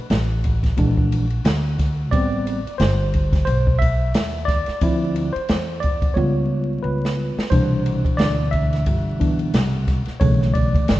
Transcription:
0.10 A1, snare, hi-hat pedal, ride
0.44 kick, ride
0.63 kick, snare, ride
0.77 A#1 E3 G#3 D4, kick, ride
0.97 kick
1.12 ride
1.30 ride
1.45 D2, snare, hi-hat pedal, ride
1.79 kick, snare, ride
2.11 A1 G3 B3 C4 D5, kick, ride
2.47 ride
2.65 muted upright bass stroke, ride
2.78 G1 C5, snare, hi-hat pedal, ride
3.14 kick, ride
3.33 kick, snare, ride
3.45 B1 C5, ride
3.67 kick
3.79 E5, kick, ride
4.14 D#2, snare, hi-hat pedal, ride
4.45 D5, kick, snare, ride
4.66 muted upright bass stroke, snare, ride
4.81 D2 F3 C4 E4, kick, ride
5.16 ride
5.32 C5, muted upright bass stroke, ride
5.48 E2, snare, hi-hat pedal, ride
5.80 D5, kick, ride
6.02 kick, ride
6.14 C#2 G3 B3 F4 C#5, kick
6.83 C#2 B4
7.05 snare
7.37 muted upright bass stroke, snare
7.50 C2 B2 E3 D4 C5, kick, ride
7.86 ride
8.05 muted upright bass stroke, kick, ride
8.17 D2 D5, snare, hi-hat pedal, ride
8.51 E5, kick, ride
8.73 snare, ride
8.86 G1, kick, ride
9.19 E3 B3 D4, kick, ride
9.39 ride
9.54 C2, snare, hi-hat pedal, ride
9.87 kick, snare, ride
10.06 muted upright bass stroke, snare, ride
10.20 B1 C#3 D3 E3 A3 C#5, kick, ride
10.42 snare
10.54 D5, kick, ride
10.74 muted upright bass stroke, kick, ride
10.88 G#1, snare, hi-hat pedal, ride

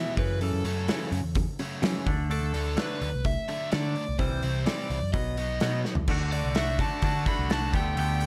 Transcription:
Already playing: E2 B2 E3 G3 B3 E4 E5
0.17 F#2 C#3 E3 B4, kick, open hi-hat
0.41 F#2 C#3 E3 A4, open hi-hat
0.53 F#2
0.64 F#2 C#3 F#3 A3 C#4 A4, open hi-hat
0.88 F#2 C#3 E3 F#3 A3 C#4, snare, open hi-hat
1.12 F#2 C#3, open hi-hat
1.23 E2
1.35 F#2 C#3, kick, open hi-hat
1.59 F#2 C#3 F#3 A3 C#4, open hi-hat
1.82 F#2 C#3 E3 F#3 A3 C#4, snare, open hi-hat
2.06 D2 D3 A3 D4, kick, open hi-hat
2.30 D3 A3 D4 A4, open hi-hat
2.42 D2
2.54 D2 D3 F#3 A3 D4, open hi-hat
2.77 D3 F#3 A3 D4 B4, snare, open hi-hat
3.01 D2 D3 A3, open hi-hat
3.14 C2
3.25 D3 A3 E5, kick, open hi-hat
3.48 D3 F#3 A3 D4, open hi-hat
3.72 D3 F#3 A3 D4 D5, snare, open hi-hat
3.96 D3 A3, open hi-hat
4.09 C2
4.19 C2 C3 E3 G3 C5, kick, open hi-hat
4.31 C2
4.42 C2 C3 E3 G3 C4 E4, open hi-hat
4.65 C3 E3 G3 C4 E4 D5, snare, open hi-hat
4.90 C2 C3 E3, open hi-hat
5.02 F#2
5.13 B1 B2 F#3 B3 D#5, kick, open hi-hat
5.37 B2 F#3 B3 D#4, open hi-hat
5.60 B2 F#3 B3 D#4, snare, open hi-hat
5.85 B2 F#3, snare
5.95 C#2, floor tom
6.08 D2 D3 A3 D4 F#4, kick, crash
6.32 A3 D4 F#4 D5, open hi-hat
6.44 C2
6.55 D3 A3 D4 F#4 E5, snare, open hi-hat
6.79 D3 A3 D4 F#4 D5 A5, kick, open hi-hat
7.02 D3 A3 D4 F#4, kick, open hi-hat
7.25 A3 D4 F#4 B5, kick, open hi-hat
7.39 C2
7.49 D3 A3 D4 F#4 A5, snare, open hi-hat
7.72 D2 D3 A3 B3 G4 G5, kick, open hi-hat
7.96 D2 D3 A3 B3 G4 G5, open hi-hat
8.20 A3 B3 G4, open hi-hat

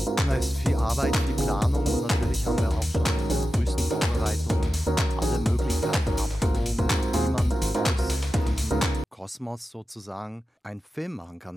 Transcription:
0.07 G#2 C4 F4 F#4 A#4, closed hi-hat, tambourine
0.18 kick, clap, closed hi-hat, tambourine
0.31 C#2 C4 F4 F#4 A#4, closed hi-hat, tambourine
0.42 open hi-hat, tambourine
0.54 tambourine
0.66 C#2 C#3 B3 D#4 F4 A#4, kick, closed hi-hat, tambourine
0.79 closed hi-hat, tambourine
0.89 open hi-hat, tambourine
1.03 C#2 C#3 B3 D#4 F4 A#4, closed hi-hat, tambourine
1.14 kick, clap, closed hi-hat, tambourine
1.27 closed hi-hat, tambourine
1.38 G#1 C#3 B3 D#4 F4 G#4, open hi-hat, tambourine
1.51 closed hi-hat, tambourine
1.62 C#2, kick, closed hi-hat, tambourine
1.75 C#3 B3 D#4 F4 A#4, closed hi-hat, tambourine
1.86 C#2 C#3 B3 D#4 F4 A#4, open hi-hat, tambourine
1.99 closed hi-hat, tambourine
2.10 C#3 B3 D#4 F4 A#4, kick, clap, closed hi-hat, tambourine
2.23 G#1, kick, closed hi-hat, tambourine
2.34 open hi-hat, tambourine
2.46 B3 D#4 F4 A#4, tambourine
2.58 D#2 D#3 C#4 D#4 A#4, kick, closed hi-hat, tambourine
2.71 snare, closed hi-hat, tambourine
2.82 closed hi-hat, open hi-hat, tambourine
2.95 D#2 D#3 C#4 D#4 F#4 A#4, kick, closed hi-hat, tambourine
3.06 kick, snare, clap, closed hi-hat, tambourine
3.19 closed hi-hat, tambourine
3.30 A#1 D#3 C#4 D#4 F#4 G#4, closed hi-hat, open hi-hat, tambourine
3.42 closed hi-hat, tambourine
3.53 D#2, kick, closed hi-hat, tambourine
3.67 D#3 C#4 D#4 F#4 A#4, closed hi-hat, tambourine
3.78 D#2, closed hi-hat, open hi-hat, tambourine
3.90 D#3 C#4 D#4 F#4 A#4, closed hi-hat, tambourine
4.02 kick, snare, clap, closed hi-hat, tambourine
4.15 D#2 D#3 C#4 D#4 F#4 A#4, closed hi-hat, tambourine
4.26 closed hi-hat, open hi-hat, tambourine
4.39 tambourine
4.49 D#2 D#3 C#4 D#4 F#4 A#4, kick, closed hi-hat, tambourine
4.63 snare, closed hi-hat, tambourine
4.74 snare, closed hi-hat, open hi-hat, tambourine
4.87 D#2 D#3 C#4 D#4 F#4 A#4, closed hi-hat, tambourine
4.97 kick, snare, clap, closed hi-hat, tambourine
5.10 closed hi-hat, tambourine
5.22 A#1 D#3 C#4 D#4 F#4 G#4, closed hi-hat, open hi-hat, tambourine
5.35 closed hi-hat, tambourine
5.46 D#2, kick, closed hi-hat, tambourine
5.59 D#3 C#4 D#4 F#4 A#4, closed hi-hat, tambourine
5.70 D#2, snare, closed hi-hat, open hi-hat, tambourine
5.83 D#3 C#4 D#4 F#4 A#4, closed hi-hat, tambourine
5.94 kick, snare, clap, closed hi-hat
6.07 G#1 C#4 D#4 F#4 A#4, kick, snare, closed hi-hat, tambourine
6.17 snare, closed hi-hat, open hi-hat, tambourine
6.31 snare, tambourine
6.42 G#1 G#2 C4 F4 F#4 A#4, kick, closed hi-hat, tambourine
6.55 snare, closed hi-hat, tambourine
6.66 closed hi-hat, open hi-hat, tambourine
6.79 G#1 G#2 C4 F4 F#4 A#4, kick, closed hi-hat, tambourine
6.90 kick, snare, clap, closed hi-hat, tambourine
7.03 closed hi-hat, tambourine
7.13 D#2 G#2 C4 F4 F#4 G#4, closed hi-hat, open hi-hat, tambourine
7.27 closed hi-hat, tambourine
7.38 G#1, kick, closed hi-hat, tambourine
7.51 G#2 C4 F4 F#4 A#4, closed hi-hat, tambourine
7.62 G#1, closed hi-hat, open hi-hat, tambourine
7.74 G#2 C4 F4 F#4 A#4, closed hi-hat, tambourine
7.86 kick, snare, clap, closed hi-hat, tambourine
7.99 C#2 C4 F4 F#4 A#4, closed hi-hat, tambourine
8.10 snare, closed hi-hat, open hi-hat, tambourine
8.23 snare, closed hi-hat, tambourine
8.34 C#2 C#3 B3 D#4 F4 A#4, kick, snare, closed hi-hat, tambourine
8.46 snare, closed hi-hat, tambourine
8.58 snare, closed hi-hat, open hi-hat, tambourine
8.71 C#2 C#3 B3 D#4 F4 A#4, closed hi-hat, tambourine
8.82 kick, snare, clap, closed hi-hat, tambourine
8.94 closed hi-hat, tambourine

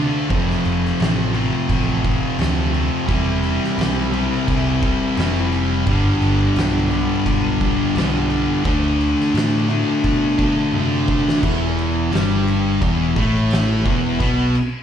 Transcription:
Already playing: D3 A3 D4 F4
0.29 F1 F2 C3 F3 A3 C4 F4, kick, crash
0.50 snare
0.65 F1, crash
0.85 snare
0.99 A1 F3 A3 C4 F4, snare, crash
1.33 F2 C3 F3 A3 C4 F4, crash
1.68 A1 F3 A3 C4 F4, kick, crash
2.03 F2 C3 F3, kick, crash
2.38 D2 F2 C3 F3 A3 C4 F4, snare, crash
2.72 F3 A3 C4 F4, crash
3.06 E1 C3 E3 G3 C4 E4, kick, crash
3.13 C4
3.43 crash
3.64 snare
3.77 B1 E3 G3 C4 E4, crash
3.81 snare
4.11 C3 E3 G3 C4 E4, crash
4.46 C2 E3 G3 C4 E4, kick, crash
4.82 C3 G3 C4, kick, crash
5.17 F1 C3 E3 G3 C4 E4, snare, crash
5.52 E3 G3 C4 E4, crash
5.86 G1 G2 D3 G3 B3 D4, kick, crash
6.22 G1, crash
6.56 B1 G2 D3 G3 B3 D4, snare, crash
6.91 G2 D3 G3 B3 D4, crash
7.26 B1 G2 D3 G3 B3 D4, kick, crash
7.60 G2 D3 G3, kick, crash
7.94 B1 G2 D3 G3 B3 D4, snare, crash
8.29 G2 D3 G3 B3 D4, crash
8.63 D2 D3 F3 A3 D4, kick, crash
9.01 crash
9.21 snare
9.33 A2 D3 F3 A3 D4, crash
9.38 snare
9.68 D3 F3 A3 D4, crash
9.72 D3
10.03 B2 D3 F3 A3 D4, kick, crash
10.38 A3 D4, kick, crash
10.42 D3
10.73 C3 D3 F3 A3 D4, high tom
11.08 D3 F3 A3 D4, kick
11.28 snare
11.43 E1 E2 E3, kick, crash
11.79 crash
12.11 G1 G2 G3, crash
12.15 snare
12.48 crash
12.81 E1 E2 E3, kick, crash
13.16 A1 A2 A3, kick, crash
13.51 snare, crash
13.84 E1 E2 E3, kick, crash
14.20 B1 B2 B3, kick, crash
14.55 crash

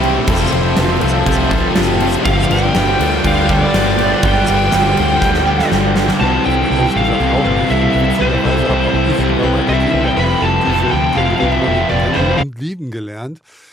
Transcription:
Already playing: C2 C3 E3 G4 C5 E5 B5
0.03 G3 C4 G4, crash
0.27 F1 F2 C3 F3 A3 C4 F4 A4 A5, kick, crash
0.31 F4
0.52 F1 C3 F3 A3 C4 F4 C5, crash
0.77 F1 F2 C3 F3 A3 B4, snare, crash
0.81 C4 F4
1.01 C2 C3 F3 A3 C4 F4 A4, crash
1.26 C2 F2 C3 F3 A3 C4 F4 G4, kick, crash
1.51 F3 A3 C4 F4 A4, kick, crash
1.55 C3
1.76 F#1 F2 C3 F3 A3 C4 F4 G4, snare, crash
2.00 C3 F3 A3 C4 F4 G4, crash
2.25 G1 G2 D3 F3 G3 B3 F4 G4 B4 D5 F5 G5, kick, crash
2.50 G1 D3 F3 G3 B3 G4 B4 G5, crash
2.75 G1 G2 D3 F3 G3 B3 G4 B4, snare, crash
2.99 D2 D3 F3 G3 B3 G4 A4, crash
3.24 D2 G2 D3 F3 G3 B3 G4 F5, kick, crash
3.49 D3 F3 G3 B3 G4 A4 D5, kick, crash
3.74 G1 G2 D3 F3 G3 B3 G4, snare, crash
3.98 D3 F3 G3 B3 G4, crash
4.22 G1 G2 D3 F3 G3 B3 G4 F5 G5, kick, crash
4.47 G1 D3 F3 G3 B3 G4 B4, crash
4.71 G1 G2 D3 F3 G3 B3 G4 B4, snare, crash
4.96 D2 D3 F3 G3 B3 G4 A4, crash
5.21 D2 G2 D3 F3 G3 B3 G4, kick, snare
5.34 snare
5.46 D3 F3 G3 B3 G4 A4
5.59 snare
5.70 G1 G2 D3 F3 G3 B3 G4, snare
5.95 D3 F3 G3 B3 G4, snare
6.08 snare
6.20 C2 C3 E3 G3 C4 E4 B4 A5
6.45 C2 G3 C4 E4 A4 G5
6.69 C2 C3 E3 G3 C4 E4 G4
6.95 A1 G3 C4 E4 A4 F5
7.20 C2 C3 E3 G3 C4 E4 G4
7.44 G1 G3 C4 E4 B4
7.70 C2 C3 E3 G3 C4 E4 A4 E5
7.94 C2 G3 C4 E4 B4
8.18 C2 C3 E3 G3 C4 E4 B4 C5
8.44 C2 G3 C4 E4 A4
8.68 C2 C3 E3 G3 C4 G4
8.72 E4
8.93 C2 G3 C4 E4 A4
9.18 C2 C3 E3 G3 C4 E4 G4
9.42 C2 G3 C4 E4 B4
9.66 C2 C3 E3 G3 C4 E4 A4 E5
9.91 C2 G3 C4 E4 B4
10.04 G5
10.16 F1 F2 C3 F3 A3 C4 F4 B4 B5
10.40 F1 A3 C4 F4 A4 A5
10.44 F3
10.65 F1 F2 C3 F3 A3 C4 F4 G4
10.89 D2 A3 C4 F4 A4 G5
10.95 F3
11.14 F1 F2 C3 F3 A3 C4 F4 F5
11.39 C2 C3 F3 A3 C4 F4 B4 F5
11.51 E5
11.64 F1 F2 C3 F3 A3 A4
11.68 C4 F4
11.89 F1 C4 F4 B4 D5
11.94 F3 A3
12.13 F1 F2 C3 F3 A3 C4 B4 C5
12.17 F4
12.38 F1 F4 A4 F5

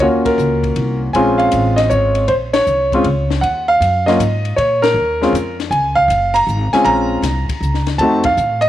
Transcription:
0.00 D#2 A#3 C#4 F4 F#4 C#5, ride
0.25 A#4, kick, ride
0.38 C#2, hi-hat pedal
0.63 kick, ride
0.76 C2, ride
1.13 A#1 G#3 C4 C#4 F4 G#5, ride
1.38 F5, ride
1.52 A1, hi-hat pedal, ride
1.76 D#5, snare, ride
1.90 G#1 C#5, hi-hat pedal
2.15 ride
2.28 A#1 C5, ride
2.53 C#5, snare, ride
2.67 C2, hi-hat pedal
2.92 G#3 C4 C#4 F4, kick, ride
3.04 C#2, ride
3.30 snare
3.41 D#2 F#5, ride
3.68 F5
3.80 F#2, hi-hat pedal, ride
4.06 F#3 A#3 C#4 F4 D#5, snare, ride
4.19 G#2, hi-hat pedal, ride
4.45 ride
4.56 A#2 C#5, ride
4.82 A#4, snare, ride
4.94 D#2
5.21 G#3 C4 C#4 F4, snare
5.32 F2, hi-hat pedal, ride
5.60 snare, ride
5.71 C#2 G#5, ride
5.95 F5, kick
6.08 F#1, hi-hat pedal, ride
6.34 A#5, ride
6.47 G#1, hi-hat pedal
6.73 G#3 C4 C#4 F4 G#5, snare, ride
6.85 A#1 A#5, ride
7.22 C2, snare, hi-hat pedal, ride
7.49 muted upright bass stroke, kick, ride
7.61 C#2, hi-hat pedal
7.74 snare
7.87 snare, ride
7.98 F2 A3 C4 D#4 F#4 A5, ride
8.24 F5, kick, ride
8.37 A2, hi-hat pedal
8.61 D#5, ride

